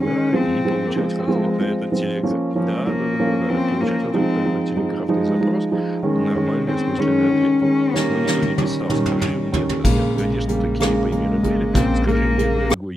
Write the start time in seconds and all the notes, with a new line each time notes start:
0.01 D#3 G#3 C#4
0.33 F3 G#3 C4
0.65 F3 G#3 C4
0.96 F3 G#3 C4
1.28 F3 G#3 C4
1.60 F3 G#3 C4
1.92 F3 G#3 C4
2.23 F3 A#3 C#4
2.55 F3 A#3 C#4
2.73 G#3
2.87 F3 A#3 C#4
3.19 F3 A#3 C#4
3.49 F3 A#3 C4 C#4
3.81 F3 A#3 C#4
4.13 F3 G#3 C4 D#4
4.45 F3 G#3 D#4
4.76 F3 G#3 D#4
5.09 F3 G#3 D#4
5.40 F3 G#3 D#4
5.72 F3 G#3 D#4
6.03 D#3 G#3 C#4
6.35 D#3 G#3 C#4
6.67 D#3 G#3 C4 C#4
6.98 D#3 G#3 C#4
7.30 D#3 G#3 C#4
7.62 D#3 G#3 C#4
7.93 D#3 G3 A#3 C#4, snare
8.25 D#3 G3 C#4, snare
8.42 high tom
8.57 D#3 G3 C#4, high tom
8.89 D#3 G3 C#4, mid tom
9.06 mid tom
9.20 D#3 G3 C#4, mid tom
9.52 D#3 G3 C#4, floor tom
9.69 floor tom
9.84 A#1 C#3 G#3 A#3, kick, crash
10.15 C#3 G#3 A#3, closed hi-hat
10.34 G#3
10.48 C#3 G3 G#3 A#3, closed hi-hat
10.80 C#3 G#3 A#3, cross-stick, closed hi-hat
11.11 C#3 G#3 A#3, closed hi-hat
11.43 G#1 C#3 G#3 A#3, closed hi-hat
11.74 A#1 C#3 G#3 A#3 C4, kick, closed hi-hat
12.05 C#3 G#3 A#3, closed hi-hat
12.37 C#3 G#3 A#3, closed hi-hat
12.69 C#3 G#3 A#3 C#4, closed hi-hat